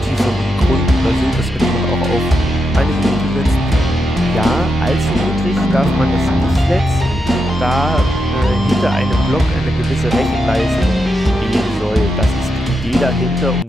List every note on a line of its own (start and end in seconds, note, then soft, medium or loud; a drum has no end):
0.00 0.57 G1 loud
0.00 0.61 G2 medium
0.00 0.61 G3 loud
0.06 snare soft
0.17 snare loud
0.17 crash loud
0.61 0.87 F1 loud
0.61 0.89 F2 medium
0.61 0.89 F3 loud
0.61 kick loud
0.61 crash medium
0.88 1.29 C1 loud
0.88 1.32 C2 loud
0.88 1.32 C3 loud
0.88 kick loud
0.88 crash medium
1.32 1.58 C1 medium
1.32 1.54 C2 medium
1.32 crash medium
1.59 2.27 F1 loud
1.59 2.29 F2 loud
1.59 2.30 F3 loud
1.59 snare loud
1.59 crash medium
2.04 crash medium
2.31 2.72 D#1 loud
2.31 2.73 D#2 medium
2.31 2.74 D#3 loud
2.31 kick loud
2.31 crash medium
2.75 3.42 G1 loud
2.75 3.44 G2 medium
2.75 3.45 G3 loud
2.75 kick loud
2.75 crash medium
2.91 snare soft
3.02 snare loud
3.02 crash medium
3.45 3.71 C1 medium
3.45 3.72 C2 medium
3.45 3.73 C3 loud
3.45 kick loud
3.45 crash medium
3.71 4.13 D#1 loud
3.71 4.15 D#2 loud
3.71 4.16 D#3 loud
3.71 kick loud
3.71 crash medium
4.16 4.41 F1 loud
4.16 4.42 F2 loud
4.16 4.43 F3 loud
4.16 crash medium
4.42 5.10 D#1 loud
4.42 5.13 D#2 loud
4.42 5.14 D#3 loud
4.42 snare loud
4.42 crash medium
4.87 crash medium
5.03 snare soft
5.14 5.81 G1 medium
5.14 5.84 G2 medium
5.14 5.85 G3 loud
5.14 snare medium
5.57 high tom medium
5.70 high tom medium
5.84 6.52 C1 loud
5.84 6.54 C2 loud
5.84 6.54 C3 loud
5.84 mid tom loud
6.28 floor tom loud
6.42 floor tom medium
6.55 6.97 C1 loud
6.55 6.97 C2 loud
6.55 6.98 C3 loud
6.55 6.80 F5 medium
6.55 kick loud
6.55 crash medium
6.79 7.02 G5 medium
6.98 7.26 C1 medium
6.98 7.21 C2 medium
6.98 7.49 A#5 medium
6.98 crash medium
7.25 7.94 F1 loud
7.25 7.96 F2 loud
7.25 7.97 F3 loud
7.25 snare loud
7.25 crash medium
7.50 8.42 C6 medium
7.71 crash medium
7.97 8.39 D#1 medium
7.97 8.40 D#2 loud
7.97 8.40 D#3 loud
7.97 kick loud
7.97 crash medium
8.41 9.09 G1 loud
8.41 9.11 G2 medium
8.41 9.12 G3 medium
8.41 8.91 C6 loud
8.41 kick loud
8.41 crash medium
8.69 snare loud
8.69 crash medium
8.93 9.30 C6 loud
9.13 9.38 C1 medium
9.13 9.40 C2 medium
9.13 9.40 C3 loud
9.13 kick loud
9.13 crash medium
9.39 10.07 D#1 medium
9.39 10.10 D#2 loud
9.39 10.10 D#3 loud
9.39 kick loud
9.39 crash medium
9.83 crash medium
10.10 10.77 C1 medium
10.10 10.82 C2 medium
10.10 10.82 C3 loud
10.10 10.34 G5 medium
10.10 snare loud
10.10 crash medium
10.35 10.57 F5 medium
10.55 crash medium
10.59 10.81 D#5 medium
10.71 snare soft
10.81 11.23 F#1 loud
10.81 11.24 F#2 medium
10.81 11.25 F#3 loud
10.81 11.04 C5 medium
10.81 kick loud
10.81 crash medium
11.06 11.74 G4 medium
11.26 11.92 G1 loud
11.26 11.96 G2 medium
11.26 11.96 G3 medium
11.26 kick loud
11.26 crash medium
11.53 snare loud
11.53 crash medium
11.96 12.21 F1 medium
11.96 12.23 F2 medium
11.96 12.23 F3 loud
11.96 kick medium
11.96 crash medium
12.22 12.63 C1 loud
12.22 12.65 C2 loud
12.22 12.66 C3 loud
12.22 kick loud
12.22 crash medium
12.66 12.92 C1 medium
12.66 12.89 C2 medium
12.66 crash medium
12.93 13.60 F1 loud
12.93 13.62 F2 loud
12.93 13.62 F3 loud
12.93 snare loud
12.93 crash medium
13.37 crash medium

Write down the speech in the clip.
tieferen Grund oder Sinn, das hätte man auch auf eine Minute setzen können. Ja, allzu niedrig darf man das nicht setzen, da äh, hinter einem Block eine gewisse Rechenleistung stehen soll. Das ist die Idee dahinter, um